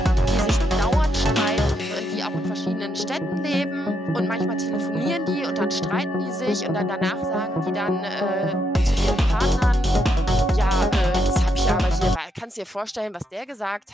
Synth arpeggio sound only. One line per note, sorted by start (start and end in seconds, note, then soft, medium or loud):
0.06 0.12 F#3 medium
0.39 0.45 G#3 medium
0.60 0.64 E3 medium
0.71 0.77 F#3 medium
0.92 0.99 F#3 medium
1.26 1.32 A3 medium
1.58 1.64 G#3 medium
1.80 1.86 F#3 medium
2.13 2.19 G#3 medium
2.34 2.38 E3 medium
2.45 2.51 F#3 medium
2.66 2.73 F#3 medium
3.00 3.06 G#3 medium
3.21 3.25 E3 medium
3.32 3.38 F#3 medium
3.54 3.60 F#3 medium
3.86 3.92 G#3 medium
4.08 4.12 E3 medium
4.19 4.25 F#3 medium
4.40 4.47 F#3 medium
4.73 4.79 G#3 medium
4.95 4.99 E3 medium
5.06 5.12 F#3 medium
5.27 5.34 F#3 medium
5.60 5.66 G#3 medium
5.82 5.86 E3 medium
5.93 5.99 F#3 medium
6.14 6.21 F#3 medium
6.47 6.53 G#3 medium
6.69 6.73 E3 medium
6.80 6.86 F#3 medium
7.01 7.08 F#3 medium
7.34 7.40 G#3 medium
7.56 7.60 E3 medium
7.66 7.73 F#3 medium
7.88 7.95 F#3 medium
8.21 8.27 G#3 medium
8.43 8.47 E3 medium
8.53 8.60 F#3 medium
8.75 8.82 F#3 medium
9.08 9.14 G#3 medium
9.30 9.34 E3 medium
9.40 9.47 F#3 medium
9.62 9.69 F#3 medium
9.95 10.01 G#3 medium
10.17 10.21 E3 medium
10.27 10.34 F#3 medium
10.49 10.56 F#3 medium
10.82 10.88 G#3 medium
11.04 11.07 E3 medium
11.14 11.21 F#3 medium
11.36 11.43 F#3 medium
11.69 11.75 G#3 medium
11.91 11.94 E3 medium
12.01 12.08 F#3 medium